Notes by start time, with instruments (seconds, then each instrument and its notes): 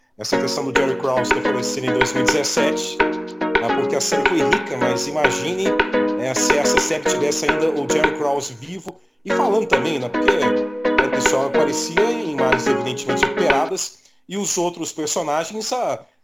0.33 synth pluck F#3 A#3 C#4 A#4, shaker
0.47 shaker
0.75 synth pluck F#3 A#3 C#4 A#4, finger snap, cross-stick, shaker
0.88 shaker
1.03 shaker
1.17 synth pluck G#3 B3 D#4 B4, shaker
1.31 finger snap, cross-stick, shaker
1.44 synth pluck G#3 B3 D#4 B4, shaker
1.59 shaker
1.87 synth pluck G#3 B3 D#4 B4, shaker
2.01 finger snap, cross-stick, shaker
2.15 synth pluck G#3 B3 D#4 B4, shaker
2.28 finger snap, cross-stick, shaker
2.43 shaker
2.57 synth pluck F#3 A#3 D#4 A#4, shaker
2.72 shaker
2.99 synth pluck F#3 A#3 D#4 A#4, finger snap, cross-stick, shaker
3.13 shaker
3.28 shaker
3.41 synth pluck F#3 A#3 D#4 A#4, shaker
3.55 finger snap, cross-stick, shaker
3.68 synth pluck F#3 G#3 C#4 G#4, shaker
3.84 shaker
4.12 synth pluck F#3 G#3 C#4 G#4, shaker
4.25 finger snap, cross-stick, shaker
4.40 synth pluck F#3 G#3 C#4 G#4, shaker
4.53 finger snap, cross-stick, shaker
4.68 shaker
4.81 synth pluck F#3 A#3 C#4 A#4, shaker
4.96 shaker
5.24 synth pluck F#3 A#3 C#4 A#4, finger snap, cross-stick, shaker
5.37 shaker
5.52 shaker
5.65 synth pluck G#3 B3 D#4 B4, shaker
5.79 finger snap, cross-stick, shaker
5.93 synth pluck G#3 B3 D#4 B4, shaker
6.08 shaker
6.36 synth pluck G#3 B3 D#4 B4, shaker
6.50 finger snap, cross-stick, shaker
6.64 synth pluck G#3 B3 D#4 B4, shaker
6.77 finger snap, cross-stick, shaker
6.92 shaker
7.05 synth pluck F#3 A#3 D#4 A#4, shaker
7.20 shaker
7.33 shaker
7.48 synth pluck F#3 A#3 D#4 A#4, finger snap, cross-stick, shaker
7.61 shaker
7.76 shaker
7.90 synth pluck F#3 A#3 D#4 A#4
8.04 finger snap, cross-stick, shaker
9.30 synth pluck F#3 A#3 C#4 A#4, shaker
9.45 shaker
9.72 synth pluck F#3 A#3 C#4 A#4, finger snap, cross-stick, shaker
9.86 shaker
10.01 shaker
10.14 synth pluck G#3 B3 D#4 B4, shaker
10.28 finger snap, cross-stick, shaker
10.41 synth pluck G#3 B3 D#4 B4, shaker
10.56 shaker
10.84 synth pluck G#3 B3 D#4 B4, shaker
10.98 finger snap, cross-stick, shaker
11.12 synth pluck G#3 B3 D#4 B4, shaker
11.26 finger snap, cross-stick, shaker
11.40 shaker
11.54 synth pluck F#3 A#3 D#4 A#4, shaker
11.69 shaker
11.97 synth pluck F#3 A#3 D#4 A#4, finger snap, cross-stick, shaker
12.10 shaker
12.25 shaker
12.38 synth pluck F#3 A#3 D#4 A#4, shaker
12.52 finger snap, cross-stick, shaker
12.65 synth pluck F#3 G#3 C#4 G#4, shaker
12.81 shaker
13.09 synth pluck F#3 G#3 C#4 G#4, shaker
13.22 finger snap, cross-stick, shaker
13.37 synth pluck F#3 G#3 C#4 G#4, shaker
13.50 finger snap, cross-stick, shaker
13.65 shaker